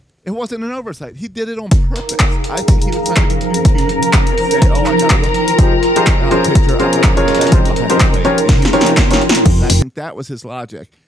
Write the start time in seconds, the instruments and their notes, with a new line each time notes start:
1.71 ambient pad D#4, string section A#4 A#5, kick, closed hi-hat
1.80 ambient pad F5
1.96 snare, closed hi-hat
2.09 closed hi-hat
2.20 kick, snare, clap, closed hi-hat
2.44 ambient pad F3, closed hi-hat
2.57 closed hi-hat
2.68 kick, closed hi-hat
2.82 closed hi-hat
2.92 closed hi-hat
2.99 ambient pad C5
3.06 closed hi-hat
3.16 kick, snare, clap, closed hi-hat
3.30 closed hi-hat
3.41 closed hi-hat
3.54 closed hi-hat
3.65 kick, closed hi-hat
3.78 snare, closed hi-hat
3.89 closed hi-hat
4.03 closed hi-hat
4.13 kick, snare, clap, closed hi-hat
4.27 closed hi-hat
4.38 ambient pad F4, closed hi-hat
4.51 closed hi-hat
4.62 kick, closed hi-hat
4.68 ambient pad A#4
4.75 ambient pad G5, closed hi-hat
4.86 snare, clap, closed hi-hat
4.99 closed hi-hat
5.10 kick, snare, clap, closed hi-hat
5.24 snare, closed hi-hat
5.34 closed hi-hat
5.48 closed hi-hat
5.59 grand piano F3 D#4 F4 G4 G#4 C5, kick, closed hi-hat
5.83 snare, closed hi-hat
5.96 grand piano F3 D#4 F4 G4 G#4 C5, closed hi-hat
6.07 kick, snare, clap, closed hi-hat
6.31 ambient pad F3, grand piano F3 C#4 F4 G#4 A#4 C5, closed hi-hat
6.44 closed hi-hat
6.55 kick, closed hi-hat
6.69 closed hi-hat
6.79 grand piano F3 C#4 F4 G#4 A#4 C5, closed hi-hat
6.86 ambient pad C6
6.93 closed hi-hat
7.04 kick, snare, clap, closed hi-hat
7.17 grand piano F3 C#4 F4 G#4 A#4 C#5, closed hi-hat
7.28 snare, closed hi-hat
7.35 snare, closed hi-hat
7.41 snare, closed hi-hat
7.47 snare, closed hi-hat
7.52 grand piano F3 C4 D#4 A#4 C5, kick, closed hi-hat
7.65 snare, closed hi-hat
7.76 closed hi-hat
7.90 grand piano F3 C4 D#4 G4 A#4 C5, closed hi-hat
8.00 kick, snare, clap, closed hi-hat
8.14 closed hi-hat
8.25 grand piano F3 C#4 F4 G4 A#4 C#5, ambient pad F4, closed hi-hat
8.38 closed hi-hat
8.49 kick, snare, closed hi-hat
8.62 snare, closed hi-hat
8.73 grand piano F3 C#4 F4 G4 A#4 C#5, snare, closed hi-hat
8.80 ambient pad G5, snare
8.86 closed hi-hat
8.97 kick, snare, clap, closed hi-hat
9.11 grand piano F3 C#4 F4 G4 A#4 C#5, snare, closed hi-hat
9.21 closed hi-hat
9.29 snare
9.35 snare, closed hi-hat
9.45 fm bass F2, ambient pad D#4, kick, closed hi-hat, crash
9.70 fm bass F1, finger snap, open hi-hat